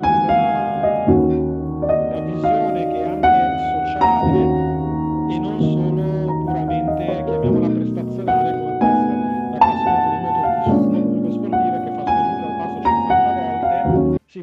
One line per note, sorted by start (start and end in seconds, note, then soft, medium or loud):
0.00 1.06 G#2 soft
0.00 1.06 D#3 medium
0.00 1.08 B3 soft
0.00 1.07 F#4 medium
0.00 1.09 E5 medium
0.00 0.29 F5 medium
0.00 1.09 F#5 medium
0.00 0.26 G#5 medium
0.29 0.84 F5 medium
0.83 1.06 D#5 medium
1.07 4.20 D#2 medium
1.07 4.24 D#3 soft
1.07 4.28 C#4 soft
1.07 4.28 F#4 medium
1.82 1.87 D5 medium
1.89 2.44 D#5 medium
2.44 3.25 F5 medium
3.23 3.99 F#5 loud
4.01 6.46 F#5 medium
4.01 6.27 A#5 loud
4.22 7.45 D#2 soft
4.22 5.58 D#3 soft
4.29 7.49 C#4 soft
4.33 7.51 F#4 medium
5.60 7.47 D#3 soft
5.60 7.48 A#3 soft
5.60 7.49 D#4 soft
6.28 6.52 A#5 soft
6.47 6.75 F#5 soft
6.68 7.06 F5 soft
6.87 7.22 D#5 medium
7.08 7.33 C#5 soft
7.27 7.55 A#4 soft
7.43 10.66 B2 soft
7.43 10.68 F#3 soft
7.50 8.79 A3 soft
7.50 8.82 D#4 medium
8.28 8.84 F#5 medium
8.80 10.68 A3 soft
8.80 10.68 B3 soft
8.80 10.69 D#4 soft
8.80 9.65 G#5 medium
9.61 9.88 A5 medium
9.86 10.38 F#5 medium
10.43 10.49 F5 medium
10.66 13.89 A#2 medium
10.66 13.90 G#3 soft
10.66 13.91 C#4 soft
10.71 13.92 D4 medium
11.52 12.02 F#5 medium
12.07 12.88 G#5 medium
12.85 13.11 A#5 medium
13.10 13.61 F#5 medium
13.63 13.88 F5 medium
13.85 14.18 D#2 soft
13.85 14.18 D#3 soft
13.92 14.18 F#3 soft
13.92 14.18 C#4 soft